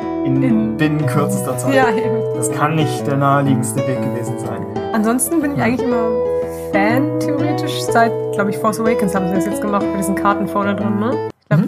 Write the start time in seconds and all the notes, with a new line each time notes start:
Already playing: E4 F#4
0.02 E2
0.35 D4
0.49 E2
0.85 D4
1.02 B2 B4
1.37 F#4
1.52 B2
1.73 G#4
1.82 A4
2.03 B2
2.34 D#4
2.50 C#3
2.80 B2 F#4
2.99 A2 C#5
3.33 G4
3.46 A2
3.77 C#5
3.95 A2
4.27 G4
4.44 G2
4.76 F#2 G4
4.93 E2
5.26 D5
5.41 E2
5.79 B4
5.91 E2
6.25 G#4
6.42 E2
6.73 D#4
6.89 B2 B3
7.23 B3
7.38 B2 F#4
7.72 D#4
7.88 B2 A4
8.36 C#3
8.68 D#3
8.85 E2 B4
9.01 G#4
9.16 E4 F#4
9.35 E2 E4
9.51 C#4
9.67 G#3 B3
9.81 E2 E4
10.16 B3
10.33 F#2
10.63 G#2
10.81 A2
11.12 A4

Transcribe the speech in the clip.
In, In- binnen kürzester Zeit. ja, eben. Das kann nicht der naheliegendste Weg gewesen sein. Ansonsten bin ich eigentlich immer Fan, theoretisch. Seit, glaube ich, Force Awakens haben sie das jetzt gemacht mit diesen Karten vorne drin, ne? Ich glaube, Mhm.